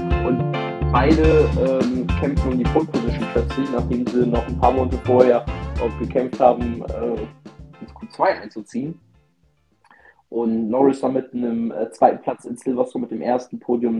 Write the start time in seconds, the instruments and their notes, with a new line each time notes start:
Already playing: tine electric piano E3 F3 C4, alto saxophone F4
0.11 picked electric bass D2, horn section A3 C4 F4 C5, clean electric guitar C4 F4 A4 C5, kick
0.25 tine electric piano E3 F3 C4
0.39 picked electric bass D3, muted clean electric guitar stroke
0.54 tine electric piano D3, horn section A3 C4 F4 C5, clean electric guitar C4 F4 A4 D5
0.68 tine electric piano F3 C4, muted clean electric guitar stroke
0.81 picked electric bass D2, tine electric piano D3, muted clean electric guitar stroke
0.95 picked electric bass C2, tine electric piano E3 F3 C4, clean electric guitar C4 F4 A4 D5
1.10 picked electric bass C#2, muted clean electric guitar stroke, snare
1.24 picked electric bass D2, tine electric piano D3, clean electric guitar C4 F4 A4 C5, kick, crash
1.39 snare, closed hi-hat
1.52 tine electric piano E3 F3 C4, closed hi-hat
1.66 tine electric piano F3 C4, muted clean electric guitar stroke, closed hi-hat
1.80 muted clean electric guitar stroke, snare
1.94 tine electric piano E3 F3 C4, muted picked electric bass stroke, closed hi-hat
2.09 picked electric bass F2, tine electric piano D3, clean electric guitar C4 F4 A4 C5, kick, closed hi-hat
2.23 tine electric piano E3 F3 C4, closed hi-hat
2.37 picked electric bass D2, horn section A3 C4 F4 C5, kick, closed hi-hat
2.51 tine electric piano E3 F3 C4, muted clean electric guitar stroke, closed hi-hat
2.65 picked electric bass D3, horn section A3 C4 F4 C5, clean electric guitar C4 F4 A4 D5, kick, closed hi-hat
2.79 tine electric piano D3, muted clean electric guitar stroke, closed hi-hat
2.93 tine electric piano D3, horn section A3 C4 F4 C5, muted clean electric guitar stroke, snare
3.07 picked electric bass D3, tine electric piano E3 F3 C4, kick, closed hi-hat
3.21 tine electric piano F3 C4, horn section A3 C4 F4 C5, clean electric guitar C4 F4 A4 C5, open hi-hat
3.36 picked electric bass C#2, muted clean electric guitar stroke, snare, closed hi-hat
3.50 tine electric piano D3, clean electric guitar C4 F4 A4 C5, closed hi-hat
3.65 snare, closed hi-hat
3.78 picked electric bass D2, tine electric piano E3 F3 C4, closed hi-hat
3.92 tine electric piano F3 C4, muted clean electric guitar stroke, closed hi-hat
4.06 muted clean electric guitar stroke, muted picked electric bass stroke, snare
4.20 picked electric bass D3, tine electric piano E3 F3 C4, closed hi-hat
4.35 tine electric piano D3, clean electric guitar C4 F4 A4 C5, kick, closed hi-hat
4.48 picked electric bass D2, tine electric piano E3 F3 C4, closed hi-hat
4.63 horn section A3 C4 F4 C5, clean electric guitar C4 F4 A4 C5, muted picked electric bass stroke, kick, closed hi-hat
4.76 picked electric bass F2, tine electric piano E3 F3 C4, closed hi-hat
4.91 horn section A3 C4 F4 C5, muted clean electric guitar stroke, kick, closed hi-hat
5.05 picked electric bass A2, tine electric piano D3, clean electric guitar C4 F4 A4 D5, closed hi-hat
5.19 tine electric piano F3 C4, horn section A3 C4 F4 C5, muted clean electric guitar stroke, snare
5.33 tine electric piano D3, muted clean electric guitar stroke, closed hi-hat
5.47 picked electric bass A1, tine electric piano E3 F3 C4, horn section A3 C4 F4 C5, clean electric guitar C4 F4 A4 D5, kick, open hi-hat
5.61 picked electric bass C#2, muted clean electric guitar stroke, snare, closed hi-hat
5.75 picked electric bass D2, tine electric piano D3, clean electric guitar B3 E4 A4 C5, kick, closed hi-hat
5.88 clean electric guitar C4 F4, closed hi-hat
6.04 tine electric piano E3 F3 C4, closed hi-hat
6.18 tine electric piano F3 C4, muted clean electric guitar stroke, closed hi-hat
6.33 muted clean electric guitar stroke, snare
6.46 tine electric piano E3 F3 C4, muted picked electric bass stroke, closed hi-hat
6.60 picked electric bass F2, tine electric piano D3, clean electric guitar C4 F4 A4 C5, kick, closed hi-hat
6.74 tine electric piano E3 F3 C4, muted clean electric guitar stroke, closed hi-hat
6.88 picked electric bass D2, horn section A3 C4 F4 C5, kick, closed hi-hat
7.02 tine electric piano E3 F3 C4, muted clean electric guitar stroke, closed hi-hat
7.17 picked electric bass D3, horn section A3 C4 F4 C5, clean electric guitar C4 F4 A4 D5, kick, closed hi-hat
7.31 tine electric piano D3, muted clean electric guitar stroke, closed hi-hat
7.45 tine electric piano D3, horn section A3 C4 F4 C5, muted clean electric guitar stroke, snare
7.59 picked electric bass D3, tine electric piano E3 F3 C4, kick, closed hi-hat
7.73 tine electric piano F3 C4, horn section A3 C4 F4 C5, clean electric guitar C4 F4 A4 C5, open hi-hat
7.87 picked electric bass C#2, muted clean electric guitar stroke, snare, closed hi-hat
8.01 tine electric piano D3, clean electric guitar B3 E4 G#4 B4, closed hi-hat
8.12 clean electric guitar C4 F4 A4 C5, closed hi-hat
8.28 picked electric bass D2, tine electric piano E3 F3 C4, closed hi-hat
8.43 tine electric piano F3 C4, muted clean electric guitar stroke, closed hi-hat
8.58 muted clean electric guitar stroke, muted picked electric bass stroke, snare
8.72 picked electric bass D3, tine electric piano E3 F3 C4, closed hi-hat
8.86 tine electric piano D3, clean electric guitar C4 F4 A4 C5, kick, closed hi-hat
9.00 picked electric bass A2, tine electric piano E3 F3 C4, muted clean electric guitar stroke, closed hi-hat
9.14 picked electric bass D3, horn section A3 C4 F4 C5, clean electric guitar C4 F4 A4 C5, kick, closed hi-hat
9.29 tine electric piano E3 F3 C4, closed hi-hat
9.43 picked electric bass D3, horn section A3 C4 F4 C5, muted clean electric guitar stroke, kick, closed hi-hat
9.57 picked electric bass D2, tine electric piano D3, clean electric guitar C4 F4 A4 D5, closed hi-hat
9.71 picked electric bass A1, tine electric piano F3 C4, horn section A3 C4 F4 C5, snare
9.85 tine electric piano D3, muted clean electric guitar stroke, closed hi-hat
9.99 picked electric bass C2, tine electric piano E3 F3 C4, horn section A3 C4 F4 C5, clean electric guitar C4 F4 A4 D5, kick, open hi-hat
10.14 picked electric bass C#2, muted clean electric guitar stroke, snare, closed hi-hat